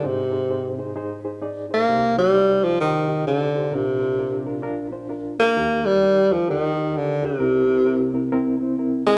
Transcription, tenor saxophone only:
X:1
M:4/4
L:1/8
Q:"Swing" 1/4=130
K:Cm
V:1 name="Tenor saxophone" clef=bass
C,4 z3 B,- | B, G,2 F, E,2 D,2 | C,4 z3 B,- | B, G,2 F, E,2 D, C,- |
C,4 z3 A, |]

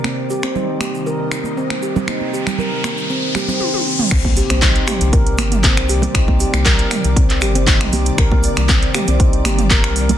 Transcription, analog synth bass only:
X:1
M:4/4
L:1/16
Q:1/4=118
K:Cm
V:1 name="Analog synth bass" clef=bass
z16 | z16 | C,,2 z C,,2 z2 C,,3 G,,,3 C,,2 z | C,,2 z C,,2 z2 C,,3 G,,,3 C,,2 z |
C,,2 z C,,2 z2 C,,3 G,,,3 C,,2 z |]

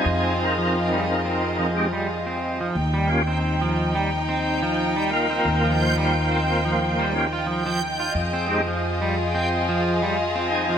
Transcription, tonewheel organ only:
X:1
M:4/4
L:1/8
Q:"Swing 16ths" 1/4=89
K:Fm
V:1 name="Tonewheel organ"
[CEa] [CEB]4 [A,CEG] z2 | z [B,DFG] z4 z [B,FB]- | [B,FB] [B,Fc]4 [B,DFG] z2 | z [A,CEG] z4 z [CEa] |]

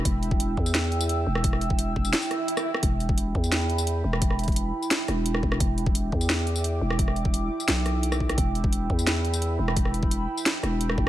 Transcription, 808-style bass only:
X:1
M:4/4
L:1/8
Q:1/4=173
K:Em
V:1 name="808-style bass" clef=bass
E,,,3 E,,4 E,,,- | E,,,3 E,,, z4 | E,,,3 E,,4 E,,,- | E,,,3 z2 E,,,2 E,,, |
E,,,3 E,,4 E,,,- | E,,,3 z B,,,4 | E,,,3 E,,4 E,,,- | E,,,3 z2 E,,,2 E,,, |]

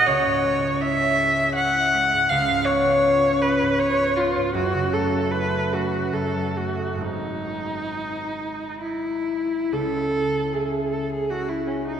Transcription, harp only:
X:1
M:3/4
L:1/16
Q:1/4=78
K:C#m
V:1 name="Harp"
[C,,_D_d] G,, G, C E G c G c E G, G,, | C,, G,, B, C ^E C B, G,, B, E B, G,, | [F,,,F,,] C, A, C E C A, C, F,, F, A, D | [G,,,G,,G,^B,D]12 |
[C,,C,]4 [G,CE]4 [G,CE]4 |]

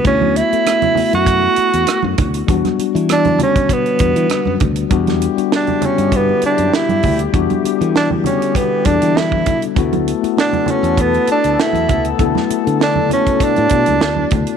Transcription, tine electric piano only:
X:1
M:4/4
L:1/16
Q:"Swing 16ths" 1/4=99
K:Edor
V:1 name="Tine electric piano"
[A,B,EF]3 [A,B,EA]3 [A,B,EF]6- [A,B,EF] z3 | [G,B,DF]3 [G,B,DF]3 [D,G,B,F]4 [G,B,DF]4- [G,B,DF] z | [G,B,DF]3 [G,B,DF]3 [D,G,B,F]6- [D,G,B,F] z3 | [G,B,DF]3 [G,B,DA]3 [D,G,B,F]4 [G,B,DA]4- [G,B,DA] z |
[A,B,EF]3 [A,B,EF]3 [A,B,EF]6- [A,B,EF] z3 | [A,B,EA]3 [A,B,EA]3 [A,B,EF]4 [A,B,EF]4- [A,B,EF] z |]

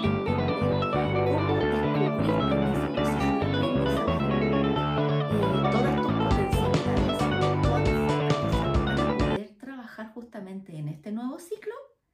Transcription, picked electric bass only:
X:1
M:7/8
L:1/16
Q:1/4=134
K:D
V:1 name="Picked electric bass" clef=bass
G,,, z F,,,2 z G,,, G,,, z D,, G,,,4- G,,, | D,,2 D, D, z A,,,2 C,,3 D,, z D,,2 | C,, z G,,,2 z C,, C,, z E,, C,,4- C,, | D,,2 D, D, z A,,,2 C,,3 D,, z A,,,2 |
G,,, z F,,,2 z G,,, G,,, z D,, G,,,4- G,,, | D,,2 D, D, z A,,,2 C,,3 D,, z D,,2 |]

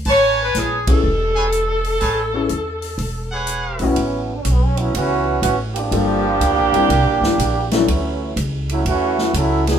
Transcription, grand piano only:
X:1
M:4/4
L:1/8
Q:"Swing" 1/4=123
K:A
V:1 name="Grand piano"
z3 [B,CEG] z4 | z [B,CEG] z4 z [A,,B,CEF] | z8 | [=G,_B,D=FA] z2 [G,=CDE_B] z3 [^F,^CDEA] |
z8 |]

